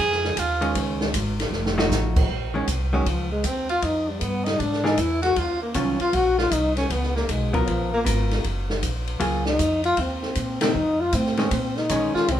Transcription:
Already playing: tenor saxophone G#4
0.00 upright bass F2
0.12 snare
0.24 snare
0.37 upright bass D#2, tenor saxophone F4, kick, hi-hat pedal, ride
0.61 hollow-body jazz guitar D#3 G#3 C#4, ride
0.75 upright bass C#2, kick, ride
1.01 snare
1.14 upright bass G#1, kick, hi-hat pedal, ride
1.40 snare, ride
1.51 upright bass F1, snare
1.66 snare
1.78 hollow-body jazz guitar F3 A3 D#4 F#4, snare
1.90 upright bass A1, snare, hi-hat pedal
2.16 kick, crash
2.29 upright bass A#1, kick
2.54 hollow-body jazz guitar D#3 G#3 C#4
2.68 upright bass C2, kick, hi-hat pedal, ride
2.93 hollow-body jazz guitar D#3 G#3 C#4, tenor saxophone F#3, trombone F#3
3.06 upright bass C#2, tenor saxophone F3, trombone F3, kick, ride
3.32 tenor saxophone G#3, trombone G#3
3.44 upright bass D#2, tenor saxophone C4, kick, hi-hat pedal, ride
3.48 trombone C4
3.69 tenor saxophone F4, trombone F4, ride
3.82 upright bass F2, tenor saxophone D#4, trombone D#4, kick, ride
4.08 tenor saxophone G3, trombone G3
4.20 upright bass G2, tenor saxophone B3, kick, hi-hat pedal, ride
4.25 trombone B3
4.45 tenor saxophone D#4, trombone D#4, snare, ride
4.59 upright bass G#2, tenor saxophone D4, trombone D4, kick, ride
4.73 snare
4.84 hollow-body jazz guitar E3 A#3 D4 G#4, tenor saxophone D#4, trombone D#4, snare
4.97 upright bass E2, tenor saxophone E4, trombone E4, kick, hi-hat pedal, ride
5.22 tenor saxophone F#4, trombone F#4, snare, ride
5.36 upright bass D#2, tenor saxophone F4, trombone F4, kick, ride
5.62 tenor saxophone A#3, trombone A#3
5.74 upright bass C2, hollow-body jazz guitar D#3 F#3 C#4 F4, tenor saxophone C#4, kick, hi-hat pedal, ride
5.79 trombone C#4
6.00 tenor saxophone F4, trombone F4, muted upright bass stroke, ride
6.13 upright bass A#1, trombone F#4, tenor saxophone F#4, kick, ride
6.38 tenor saxophone F4, trombone F4, snare
6.52 upright bass C2, tenor saxophone D#4, trombone D#4, kick, hi-hat pedal, ride
6.77 trombone C#4, tenor saxophone C#4, snare, ride
6.90 upright bass C#2, tenor saxophone B3, trombone B3, kick, ride
7.03 snare
7.16 tenor saxophone A#3, trombone A#3, snare
7.29 upright bass B1, trombone G#3, tenor saxophone G#3, kick, hi-hat pedal, ride
7.53 trombone F#3, tenor saxophone F#3, hollow-body jazz guitar B3 F4 A#4, kick, ride
7.68 upright bass A#1, trombone F3, tenor saxophone F3, kick, ride
7.93 trombone A#3, tenor saxophone A#3
8.05 upright bass G#1, hollow-body jazz guitar B3 F4 A#4, kick, hi-hat pedal, ride
8.31 snare, ride
8.44 upright bass F#1, kick, ride
8.70 snare
8.83 upright bass A#1, kick, hi-hat pedal, ride
9.07 ride
9.20 upright bass C#2, hollow-body jazz guitar F#3 A#3 F4 G#4, kick, ride
9.45 tenor saxophone D#4, trombone D#4, snare
9.59 upright bass F2, kick, hi-hat pedal, ride
9.84 trombone F4, tenor saxophone F4, ride
9.97 upright bass D#2, tenor saxophone C4, trombone C4, kick, ride
10.22 snare
10.35 upright bass A#2, kick, hi-hat pedal, ride
10.61 hollow-body jazz guitar D#3 A3 C4, trombone D#4, tenor saxophone D#4, snare, ride
10.75 upright bass F2
11.00 tenor saxophone F4, trombone F4
11.13 upright bass A2, tenor saxophone C4, trombone C4, kick, hi-hat pedal, ride
11.26 snare
11.37 hollow-body jazz guitar D#3 G#3 C#4, snare, ride
11.51 upright bass A#2, kick, ride
11.76 trombone D#4, tenor saxophone D#4, snare
11.89 upright bass A#1, hollow-body jazz guitar D#3 G#3 C#4, kick, hi-hat pedal, ride
12.14 tenor saxophone F4, trombone F4, muted upright bass stroke, snare
12.28 upright bass C2, tenor saxophone C4, trombone C4, kick, ride

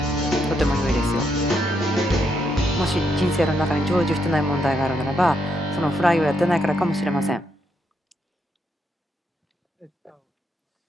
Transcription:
Already playing: fingered electric bass D2, distorted electric guitar D3, string section G3 A#3 D4 A#4
0.02 closed hi-hat, tambourine
0.17 closed hi-hat
0.30 snare, closed hi-hat, tambourine
0.60 fingered electric bass G1, distorted electric guitar G2, kick, closed hi-hat, tambourine
0.75 closed hi-hat
0.88 fingered electric bass A#1, distorted electric guitar A#2, kick, closed hi-hat, tambourine
1.17 fingered electric bass D2, distorted electric guitar D3, closed hi-hat, tambourine
1.34 closed hi-hat
1.48 fingered electric bass G2, distorted electric guitar G3, snare, closed hi-hat, tambourine
1.79 snare, tambourine
1.97 snare
2.09 fingered electric bass G1, distorted electric guitar G2 D3, string section G3 A#3 D4 A#4, kick, snare, tambourine
2.13 distorted electric guitar G3
2.57 fingered electric bass G1, distorted electric guitar G2 D3, kick, crash, tambourine
2.61 distorted electric guitar G3

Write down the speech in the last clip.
とても良いですよ。もし人生の中に成就してない問題があるならば、そのフライをやってないからかもしれません。